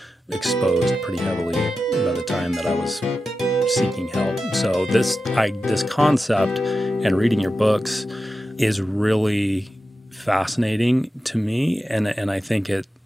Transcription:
steel-string acoustic guitar
0.32 A4
0.44 C3 G3 B3 E4 G4 B4
0.68 C5
0.76 B4
0.81 C3 G3 B3 E4 G4 C5
1.17 A2 E3 G3 C4 E4 A4 E5
1.53 A2 E3 G3 C4 E4 A4 C5
1.76 B4
1.92 D3 A3 C4 F4 A4
2.15 C5
2.29 D3 A3 C4 F4 A4
2.53 G#4
2.65 C#3 G#3 B3 F4 G#4
3.02 C#3 G#3 B3 F4 G#4
3.26 A#4
3.39 C3 G3 B3 E4 G4 B4
3.62 C5
3.76 C3 G3 B3 E4 G4
4.13 C3 G3 B3 E4 G4 C5
4.37 E5
4.52 C3 G3 B3 E4 G4
4.73 C5
4.88 C3 G3 B3 E4 G4
5.25 C3 G3 B3 E4 G4
5.63 C3 G3 B3 E4 G4
5.99 C3 G3 B3 E4 G4
6.36 C3 G3 B3 E4 G4

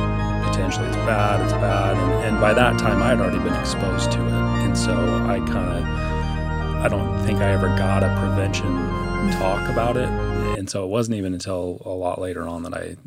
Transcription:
pipe organ
Already playing: G#1 G#2
0.02 D#3
0.18 D#4 G#5
0.31 D#3 G#4
0.43 C5 D#5
0.55 D#3
0.68 A1 A2 F#5
0.80 D#4 F#4
0.94 C5 D#5
1.06 A3
1.18 A3 F#5
1.31 F#4
1.35 D#4
1.43 C5 D#5
1.52 A3
1.57 A3
1.69 D#4 F#5
1.82 F#4
1.86 A3
1.95 C5 D#5
2.08 A3
2.21 A#1 A#2 F5
2.33 F4
2.37 D4
2.46 D5 F5
2.59 F3
2.72 F3 F5
2.85 F4
2.89 D4
2.98 D5 F5
3.06 F3
3.22 C2 C3 D#5
3.36 D#4
3.40 C4
3.48 D#5 G#5
3.61 C4
3.74 A#1 A#2 F5
3.88 F4
3.92 D4
4.02 D5 A#5
4.15 F3
4.28 F3 F5
4.42 F4
4.46 D4
4.54 D5 A#5
4.63 F3
4.68 F3
4.81 D4 F5
4.95 F3 F4
5.07 D5 A#5
5.20 F3
5.34 D#1 D#2
5.46 A#2
5.59 D#4
5.71 G4
5.84 A#4
5.96 D#5
6.09 A#4
6.22 G5
6.35 D#5
6.48 A#4
6.61 G4
6.74 D#4
6.86 G1 G2
6.99 G3
7.12 D#4
7.25 G4
7.39 A#4
7.52 D#5
7.64 A#4
7.76 G5
7.89 D#5
8.02 A#4
8.14 G4
8.27 D#4
8.39 F1 F2
8.52 C3
8.65 C4
8.77 G#4
8.90 C5
9.03 F5
9.15 C5
9.28 G#5
9.41 C5
9.54 F5
9.66 G#4
9.80 C4
9.92 G#1 G#2
10.05 G#3
10.18 C4
10.30 F4
10.44 C5

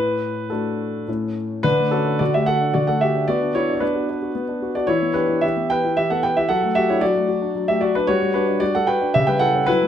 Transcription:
grand piano
Already playing: A2 B4
0.50 A3 D4 F#4 A4
1.08 A2 A3 C#4 E4
1.63 D3 D4 B4
1.78 A3
1.91 C#4 F#4 A4
2.06 D4
2.19 D3 F#4 D5
2.34 A3 G4 E5
2.46 F#4 A4 F#5
2.61 D4
2.74 D3 F#4 D5
2.87 A3 A4 F#5
3.01 F#4 G4 E5
3.15 D4
3.28 B3 F#4 D5
3.42 D4
3.55 E4 F#4 C#5
3.70 D4
3.75 C#5
3.80 B3 D4 B4
3.95 F#4
4.10 D4
4.22 F#4
4.35 B3
4.49 D4
4.62 F#4
4.75 D4 F#4 D5
4.87 E3 E4 C#5
5.02 B3
5.14 D4 G4 B4
5.29 E4
5.41 E3 G4 E5
5.56 B3
5.70 G4 B4 G5
5.84 E4
5.97 E3 G4 E5
6.10 B3 A4 F#5
6.23 G4 B4 G5
6.37 E4 G4 E5
6.49 F#3 A4 F#5
6.63 A3
6.75 F#4 G4 E5
6.90 D4 E4 C#5
7.01 F#3 F#4 D5
7.16 A3
7.29 F#4
7.42 D4
7.55 F#3
7.68 A3 G4 E5
7.81 F#4 D5
7.95 D4 B4
8.07 G3 F#4 C#5
8.22 G3
8.34 D4 F#4 B4
8.48 D4
8.60 G3 F#4 D5
8.75 G3 A4 F#5
8.87 F#4 B4 G5
9.01 D4
9.14 C#3 G4 E5
9.27 G3 B4 G5
9.39 E4 A4 F#5
9.54 C#4
9.66 F#3 E4 B4
9.81 A3

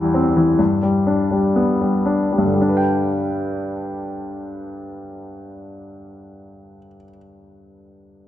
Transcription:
grand piano
Already playing: E2 E3 G3 C4
0.14 C4
0.36 E3
0.59 G2
0.82 G3
1.07 D4
1.31 G3
1.56 B3
1.81 G3
2.06 D4
2.32 G3
2.38 G2
2.45 D3
2.54 G3
2.61 D4
2.69 B4
2.77 G5

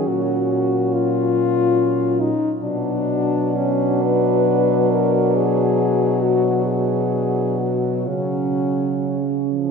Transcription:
french horn
Already playing: F#3 C#4
0.08 A#2 F#4
0.93 F4
2.21 D#4
2.63 B2 F#3 D4
3.56 C#4
4.03 B4
4.91 A#4
5.35 G#4
6.22 F#4
6.66 G#4
7.59 F#4
8.06 C#3 F#3 C#4
9.50 F3

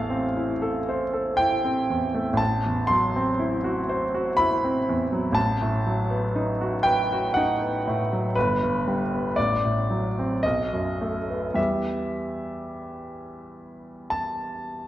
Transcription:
grand piano
Already playing: A1 E2 A3 F5 A5
0.10 C4
0.37 E4
0.62 A4
0.89 C5
1.14 A4
1.37 E4 G5
1.65 C4
1.90 E2
2.14 A3
2.33 A1
2.37 A5
2.66 E2
2.87 F#3 C6
3.16 C4
3.39 E4
3.64 F#4
3.89 C5
4.14 F#4
4.37 E4 B5
4.64 C4
4.89 E2
5.13 F#3
5.32 A1 A5
5.62 A2
5.86 F#3
6.10 B3
6.35 D#4
6.61 F#4
6.83 B4 G5
7.12 F#4
7.34 D#4 F#5
7.61 B3
7.87 A2
8.13 F#3
8.35 G1 B4
8.63 G2
8.87 G3
9.14 B3
9.36 A1 D5
9.64 A2
9.90 F#3
10.19 C4
10.43 B1 D#5
10.73 F#2
11.01 A3
11.29 B3
11.54 E2 G3 B3 G4 E5
14.10 A5

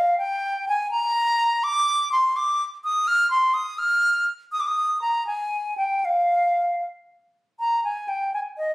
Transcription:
flute
Already playing: F5
0.18 G5
0.69 G#5
0.91 A#5
1.64 D6
2.12 C6
2.36 D6
2.84 D#6
3.07 F6
3.31 C6
3.54 D#6
3.78 F6
4.52 D#6
4.60 D6
4.67 D#6
5.02 A#5
5.27 G#5
5.77 G5
6.05 F5
7.59 A#5
7.84 G#5
8.08 G5
8.34 G#5
8.57 D#5

